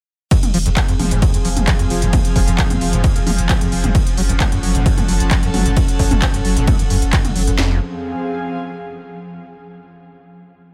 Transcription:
0.31 F2 F3 C4, kick, closed hi-hat, ride
0.38 G#4
0.43 closed hi-hat, mid tom
0.54 F1 F3, open hi-hat
0.66 F1 F2, closed hi-hat
0.70 G#5
0.77 kick, clap, closed hi-hat, ride
0.88 F1 F2, closed hi-hat
0.97 F1 F3 F5, open hi-hat, mid tom
1.11 F1 G2, closed hi-hat
1.22 F2, kick, closed hi-hat, ride
1.34 F2, closed hi-hat
1.45 F1 F3, open hi-hat
1.57 F1, closed hi-hat, mid tom
1.67 F3, kick, clap, closed hi-hat, ride
1.79 F1 F2, closed hi-hat
1.90 F1 F3, open hi-hat
2.02 F1 F2, closed hi-hat
2.13 F2, kick, closed hi-hat, mid tom, ride
2.25 closed hi-hat
2.36 F1 F3, kick, open hi-hat
2.47 F1 F2, closed hi-hat
2.58 kick, clap, closed hi-hat, ride
2.70 F1 F2, closed hi-hat, mid tom
2.81 F1 F3, open hi-hat
2.93 F1 G2, closed hi-hat
3.04 F2, kick, closed hi-hat, ride
3.16 F2, closed hi-hat
3.27 F1 F3, open hi-hat, mid tom
3.38 F1, closed hi-hat
3.49 F3, kick, clap, closed hi-hat, ride
3.61 F1 F2, closed hi-hat
3.72 F1 F3, open hi-hat
3.84 F1 F2, closed hi-hat, mid tom
3.95 F#2 C#4, kick, closed hi-hat, ride
4.03 F#5, closed hi-hat
4.17 F#1 F#3, open hi-hat
4.24 A4
4.29 F#1 F#2, closed hi-hat
4.40 A5, kick, clap, closed hi-hat, mid tom, ride
4.52 F#1 F#2, closed hi-hat
4.63 F#1 F#3, open hi-hat
4.75 F#1 G#2, closed hi-hat
4.86 F#2, kick, closed hi-hat, ride
4.98 F#2, closed hi-hat, mid tom
5.08 F#1 F#3, open hi-hat
5.20 F#1, closed hi-hat
5.31 F#3, kick, clap, closed hi-hat, ride
5.43 F#1 F#2, closed hi-hat
5.54 F#1 F#3, open hi-hat, mid tom
5.66 F#1 F#2, closed hi-hat
5.77 F#2, kick, closed hi-hat, ride
5.88 closed hi-hat
5.99 F#1 F#3, kick, open hi-hat
6.11 F#1 F#2, closed hi-hat, mid tom
6.22 kick, clap, closed hi-hat, ride
6.34 F#1 F#2, closed hi-hat
6.45 F#1 F#3, open hi-hat
6.57 F#1 G#2, closed hi-hat
6.67 F#2, kick, closed hi-hat, mid tom, ride
6.79 F#2, closed hi-hat
6.90 F#1 F#2, open hi-hat
7.02 F#1, closed hi-hat
7.13 F#2, kick, clap, closed hi-hat, ride
7.25 F#1 C#3, closed hi-hat, mid tom
7.36 F#1 F#3, open hi-hat
7.47 F#1 F#2, closed hi-hat
7.58 F1 F2 C4, snare
7.66 G#4
7.73 F5
7.79 G#5

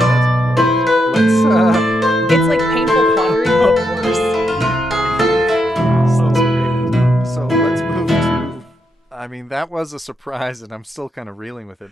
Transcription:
Already playing: B1
0.00 B2 D5
0.57 E4 G#4 B4 C5
0.87 B4
1.14 A1 A3 C5
1.71 E4 A4 C5 D5
2.02 C5
2.29 E2 E3 B4
2.59 A4
2.87 E4 A4 C5
3.17 A4
3.45 F1 F3 B4
3.76 A4
3.97 A4
4.03 F4 G#4 A4 C5
4.34 E4
4.48 F4
4.60 C2 C3 F4
4.91 G#4
5.19 F4 A4 C5
5.49 E4
5.76 E1 E3
6.35 E4 G#4 B4
6.92 B1 B2
7.49 G#1 E4 G#4 B4
7.79 E1
8.08 E2 B2 E3 G#3 B3 E4

